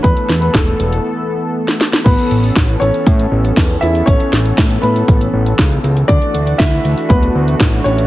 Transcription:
<<
  \new Staff \with { instrumentName = "Grand piano" } { \time 4/4 \key a \major \tempo 4 = 119 b'8. b'16 a'4 r2 | <b b'>4. <cis' cis''>2 <e' e''>8 | <cis' cis''>4. <b b'>2 r8 | <d' d''>4 <e' e''>4 <b b'>4. <cis' cis''>8 | }
  \new Staff \with { instrumentName = "Analog synth pad" } { \time 4/4 \key a \major << { <a b a'>1 | <b cis' a'>1~ | <b cis' a'>1 | <a d' fis'>1 | } \\ { e1 | e1~ | e1~ | e1 | } >> }
  \new Staff \with { instrumentName = "Analog synth bass" } { \clef bass \time 4/4 \key a \major e,8 e,8 e,,8 e,,8 r2 | a,,8 a,,8 a,,8 a,,8 a,8 a,,8 e,8 e,8 | a,,8 a,,8 a,8 a,8 a,,8 a,,8 cis,8 cis,8 | d,8 d,8 d,8 d,8 d,,8 d,8 a,,8 a,,8 | }
  \new DrumStaff \with { instrumentName = "Drums" } \drummode { \time 4/4 <hh bd>16 hh16 <hh sn>16 hh16 <hh bd sn>16 hh16 hh16 hh16 r4 r16 sn16 sn16 sn16 | <cymc hh bd>16 hh16 hh16 hh16 <hh bd sn>16 hh16 hh16 hh16 <hh bd>16 hh8 hh16 <hh bd sn>16 hh16 hh16 hh16 | <hh bd>16 hh16 <hh sn>16 hh16 <hh bd sn>16 hh16 hh16 hh16 <hh bd>16 hh8 hh16 <hh bd sn>16 hh16 hh16 hh16 | <hh bd>16 hh16 hh16 hh16 <hh bd sn>16 hh16 hh16 hh16 <hh bd>16 hh8 hh16 <hh bd sn>16 hh16 hh16 hh16 | }
>>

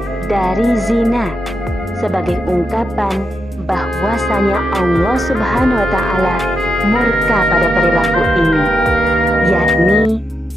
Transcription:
<<
  \new Staff \with { instrumentName = "Flute" } { \time 4/4 \key f \minor \tempo 4 = 74 e''4 f''2~ f''8 r8 | c''4 bes'4 aes'4 aes''8 f''8 | ees''4 ees''8 f''8 g''8 f''8 ees''4 | }
  \new Staff \with { instrumentName = "Oboe" } { \time 4/4 \key f \minor aes'2.~ aes'8 r8 | aes'4 g'8. ees'16 f'4. aes'8 | bes'4. c''8 bes'4. r8 | }
  \new Staff \with { instrumentName = "Clarinet" } { \time 4/4 \key f \minor c'4 c'4 bes4 aes4 | c'2 c'2 | bes2 bes2 | }
  \new Staff \with { instrumentName = "French horn" } { \clef bass \time 4/4 \key f \minor aes2.~ aes8 r8 | c2 c2 | ees2 ees2 | }
  \new Staff \with { instrumentName = "Bassoon" } { \clef bass \time 4/4 \key f \minor f,2.~ f,8 r8 | f,1 | g,1 | }
>>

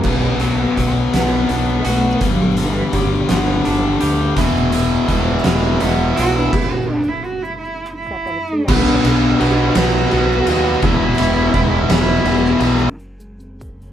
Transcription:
<<
  \new Staff \with { instrumentName = "Cello" } { \time 6/8 \key b \minor \tempo 4. = 56 r4. b8 b8 a8 | fis8 e8 d8 d4.~ | d8 r2 fis'16 d'16 | e'16 fis'16 d'16 e'16 fis'16 e'16 e'8 e'4 |
d'4. fis'4. | e'4. e'4 r8 | }
  \new Staff \with { instrumentName = "Clean electric guitar" } { \clef bass \time 6/8 \key b \minor b,8 fis8 fis8 b8 d'8 fis'8 | g,8 d8 g8 b8 d'8 g'8 | e,8 b,8 e8 gis8 b8 e'8 | r2. |
r2. | r2. | }
  \new Staff \with { instrumentName = "Overdriven electric guitar" } { \clef bass \time 6/8 \key b \minor <b, fis b>8 <b, fis b>8 <b, fis b>8 <b, fis b>8 <b, fis b>8 <b, fis b>8 | <g, d g>8 <g, d g>8 <g, d g>8 <g, d g>8 <g, d g>8 <g, d g>8 | <e, b, e>8 <e, b, e>8 <e, b, e>8 <e, b, e>8 <e, b, e>8 <e, b, e>8 | r2. |
<b, fis b>8 <b, fis b>8 <b, fis b>8 <b, fis b>8 <b, fis b>8 <b, fis b>8 | <e, b, e>8 <e, b, e>8 <e, b, e>8 <e, b, e>8 <e, b, e>8 <e, b, e>8 | }
  \new Staff \with { instrumentName = "Distorted electric guitar" } { \clef bass \time 6/8 \key b \minor r2. | r2. | <e, b, e>8 <e, b, e>8 <e, b, e>8 <e, b, e>8 <e, b, e>8 <e, b, e>8 | r2. |
<b, fis b>8 <b, fis b>8 <b, fis b>8 <b, fis b>8 <b, fis b>8 <b, fis b>8 | <e, b, e>8 <e, b, e>8 <e, b, e>8 <e, b, e>8 <e, b, e>8 <e, b, e>8 | }
  \new Staff \with { instrumentName = "Picked electric bass" } { \clef bass \time 6/8 \key b \minor b,,4 b,,8 b,,8 b,,8 b,,8 | g,,4 g,,8 g,,8 g,,8 d,8 | e,,4 e,,8 e,,8 e,,8 b,,8 | r2. |
b,,8 b,,8 b,,8 b,,8 b,,8 dis,8 | e,,8 e,,8 e,,8 e,,8 e,,8 b,,8 | }
  \new DrumStaff \with { instrumentName = "Drums" } \drummode { \time 6/8 <cymc bd>8 hh8 <hh bd>8 <hh sn>8 hh8 hh8 | <hh bd>8 hh8 <hh bd>8 <hh sn>8 hh8 hh8 | <hh bd>8 hh8 <hh bd>8 <hh sn>8 hh8 hh8 | <cymc bd>4. r4. |
<cymc bd>8 cymr8 cymr8 <cymr sn>8 cymr8 cymr8 | <bd cymr>8 cymr8 <bd cymr>8 <cymr sn>8 cymr8 cymr8 | }
>>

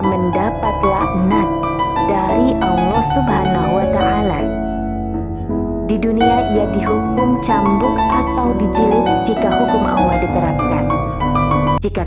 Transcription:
<<
  \new Staff \with { instrumentName = "Grand piano" } { \time 3/4 \key a \major \tempo 4 = 187 b''4 gis''4 b''8 cis'''8 | d'''4 b''4 d'''8 b''8 | a''4 e''4 fis''8 gis''8 | a''8 fis''8 gis''8 fis''8 d''8 cis''8 |
fis''4 e''2~ | e''2 r4 | fis''8 e''4. cis'''4 | b''4 a''8 cis'''8 b''8 a''8 |
cis'''8 b''4. a''8 gis''8 | fis''4 e''8 fis''8 a''4 | gis''8 eis''4. d'''4 | cis'''4 b''8 d'''8 cis'''8 b''8 | }
  \new Staff \with { instrumentName = "Grand piano" } { \time 3/4 \key a \major gis,,4 <e d' e'>2 | gis,,4 <e d' e'>2 | a,,4 <a cis' e'>2 | d,4 <a cis' fis'>2 |
e,4 <a cis' e'>2 | e,4 <gis b e'>2 | a,,4 <a cis' e'>4 <a cis' e'>4 | a,,4 <a cis' e'>4 <a cis' e'>4 |
a,,4 <fis b d'>4 <fis b d'>4 | a,,4 <fis b d'>4 <fis b d'>4 | gis,,4 <d b d'>4 <d b d'>4 | gis,,4 <d b d'>4 <d b d'>4 | }
>>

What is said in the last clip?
mendapat laknat dari Allah Subhanahu wa taala. Di dunia ia dihukum cambuk atau dijilid jika hukum Allah diterapkan. Jika